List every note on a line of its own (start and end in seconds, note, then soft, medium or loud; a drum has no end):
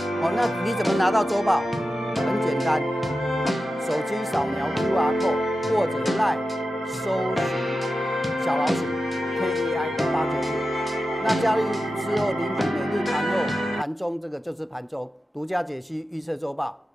0.00 0.39 G1 medium
0.00 0.82 G2 soft
0.00 0.87 F3 medium
0.00 0.55 B3 medium
0.00 0.83 B3 medium
0.00 0.56 D4 medium
0.00 0.84 D4 medium
0.00 0.56 F4 medium
0.00 0.87 F4 medium
0.00 0.57 G4 medium
0.00 0.85 B4 medium
0.00 0.85 G5 medium
0.00 2.14 D6 medium
0.42 0.83 B1 medium
0.42 closed hi-hat soft
0.84 1.69 F1 medium
0.84 1.85 A#3 medium
0.84 2.15 A#3 medium
0.84 0.92 C#4 soft
0.84 1.86 F4 medium
0.84 1.87 A#4 medium
0.84 2.15 D5 medium
0.84 snare medium
0.84 closed hi-hat medium
0.89 1.28 C4 medium
0.89 1.89 D4 medium
0.89 2.13 F4 medium
0.89 1.28 C5 medium
1.29 1.74 A#3 medium
1.29 1.74 A#4 medium
1.29 closed hi-hat soft
1.73 2.13 B1 medium
1.73 2.18 A3 medium
1.73 2.18 A4 medium
1.73 kick medium
1.73 closed hi-hat soft
2.15 2.99 C2 medium
2.15 3.42 C3 medium
2.15 3.16 A3 medium
2.15 3.16 C4 medium
2.15 3.17 F4 medium
2.15 3.46 A4 medium
2.15 3.18 A4 medium
2.15 3.46 C5 medium
2.15 7.34 C6 medium
2.15 kick medium
2.15 closed hi-hat medium
2.19 2.73 A3 medium
2.19 3.06 C4 medium
2.19 3.44 F4 medium
2.19 2.73 A4 medium
2.60 closed hi-hat soft
3.03 3.43 D2 medium
3.03 3.87 C4 medium
3.03 4.31 E4 medium
3.03 4.31 G4 medium
3.03 3.87 C5 medium
3.03 kick medium
3.03 closed hi-hat soft
3.45 4.73 C3 medium
3.45 4.46 A#3 medium
3.45 4.76 A#3 medium
3.45 4.47 C4 medium
3.45 4.47 E4 medium
3.45 4.48 G4 medium
3.45 7.34 E5 medium
3.45 4.76 G5 medium
3.45 snare medium
3.45 closed hi-hat medium
3.91 4.34 A3 medium
3.91 4.34 A4 medium
3.91 closed hi-hat soft
4.33 4.73 E1 medium
4.33 4.76 G3 medium
4.33 4.76 G4 medium
4.33 kick medium
4.33 closed hi-hat soft
4.75 5.60 F1 medium
4.75 5.78 F3 medium
4.75 5.76 A3 medium
4.75 6.50 A3 medium
4.75 6.46 C4 medium
4.75 5.77 C4 medium
4.75 6.46 E4 medium
4.75 5.77 E4 medium
4.75 6.50 A4 medium
4.75 7.35 A4 medium
4.75 7.34 C5 medium
4.75 kick medium
4.75 closed hi-hat medium
5.20 closed hi-hat soft
5.63 6.90 A1 medium
5.63 closed hi-hat soft
6.05 7.07 A3 medium
6.05 7.07 C4 medium
6.05 7.08 E4 medium
6.05 7.08 G4 medium
6.05 snare medium
6.05 closed hi-hat medium
6.49 closed hi-hat soft
6.93 7.33 B1 medium
6.93 closed hi-hat soft
7.36 8.64 C2 medium
7.36 8.64 C3 medium
7.36 8.38 A#3 medium
7.36 8.38 C4 medium
7.36 8.39 F4 medium
7.36 8.39 G4 medium
7.36 9.96 A#4 medium
7.36 9.96 G5 medium
7.36 12.57 C6 medium
7.36 kick loud
7.36 crash medium
7.81 8.66 C4 medium
7.81 8.70 F4 medium
7.81 8.69 G4 medium
7.81 8.66 C5 medium
7.81 closed hi-hat medium
8.24 kick medium
8.24 closed hi-hat soft
8.66 9.99 G1 medium
8.66 9.68 A#3 medium
8.66 9.69 C4 medium
8.66 9.69 F4 medium
8.66 9.70 G4 medium
8.66 snare loud
8.66 closed hi-hat medium
8.71 10.01 A#3 medium
8.71 9.97 F4 medium
8.71 9.96 G4 medium
8.71 10.01 A#4 medium
9.11 closed hi-hat soft
9.56 closed hi-hat soft
9.98 11.26 D2 medium
9.98 11.26 D3 medium
9.98 10.99 C4 medium
9.98 11.27 C4 medium
9.98 11.00 F4 medium
9.98 11.27 F4 medium
9.98 12.58 G4 medium
9.98 11.01 G4 medium
9.98 12.58 E5 medium
9.98 11.00 E5 medium
9.98 kick loud
9.98 closed hi-hat medium
10.02 11.28 A3 medium
10.02 11.28 A4 loud
10.43 closed hi-hat soft
10.87 closed hi-hat soft
11.27 12.57 A1 medium
11.27 12.31 F3 medium
11.27 12.29 C4 medium
11.27 12.57 C4 medium
11.27 12.30 E4 medium
11.27 12.57 E4 medium
11.27 12.31 A4 medium
11.27 closed hi-hat medium
11.31 12.29 G3 medium
11.31 12.29 G4 medium
11.31 snare loud
11.73 closed hi-hat medium
12.17 kick medium
12.17 closed hi-hat soft
12.58 13.82 G1 loud
12.58 13.82 G2 medium
12.58 13.61 G#3 medium
12.58 13.82 G#3 medium
12.58 13.61 B3 medium
12.58 13.62 F4 medium
12.58 13.63 G4 loud
12.58 13.82 G5 medium
12.58 13.82 B5 medium
12.58 kick loud
12.58 closed hi-hat medium
13.06 13.82 B3 loud
13.06 13.82 D4 medium
13.06 13.82 F4 medium
13.06 13.82 B4 loud
13.06 closed hi-hat soft
13.48 kick medium
13.48 closed hi-hat soft